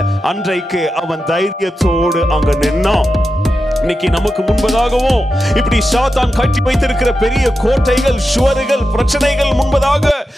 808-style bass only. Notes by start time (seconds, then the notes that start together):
Already playing: G2
1.81 G#1
2.22 G#1
2.43 G#1
2.94 G#1
3.04 G#1
3.14 G#1
3.35 G#2
3.45 D#1
4.07 G1
4.48 D#1
5.10 G1
5.30 G2
5.51 G1
5.71 G1
6.23 G1
6.33 G1
6.43 G2
6.64 F1
6.74 G1
7.05 F1
7.36 G1
7.77 G1
8.08 G1
8.38 G#1
8.80 G#1
9.00 G#1
9.51 G#1
9.62 G#1
9.72 G#1
9.93 G#2
10.03 D#1